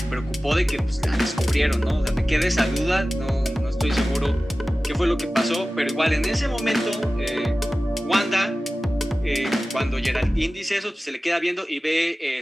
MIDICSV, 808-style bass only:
0, 0, Header, 1, 2, 480
1, 0, Start_track
1, 0, Key_signature, -6, "minor"
1, 0, Tempo, 346821
1, 711, Time_signature, 4, 2, 24, 8
1, 16852, End_track
2, 0, Start_track
2, 0, Title_t, "808-style bass"
2, 0, Program_c, 0, 38
2, 0, Note_on_c, 0, 32, 86
2, 936, Note_off_c, 0, 32, 0
2, 1428, Note_on_c, 0, 34, 87
2, 1653, Note_off_c, 0, 34, 0
2, 1906, Note_on_c, 0, 37, 101
2, 2615, Note_off_c, 0, 37, 0
2, 2629, Note_on_c, 0, 27, 98
2, 3346, Note_on_c, 0, 34, 87
2, 3367, Note_off_c, 0, 27, 0
2, 3587, Note_on_c, 0, 32, 89
2, 3608, Note_off_c, 0, 34, 0
2, 4776, Note_off_c, 0, 32, 0
2, 5270, Note_on_c, 0, 34, 87
2, 5746, Note_on_c, 0, 32, 91
2, 5767, Note_off_c, 0, 34, 0
2, 5888, Note_on_c, 0, 39, 97
2, 5908, Note_off_c, 0, 32, 0
2, 6106, Note_off_c, 0, 39, 0
2, 14150, Note_on_c, 0, 27, 96
2, 14374, Note_off_c, 0, 27, 0
2, 16852, End_track
0, 0, End_of_file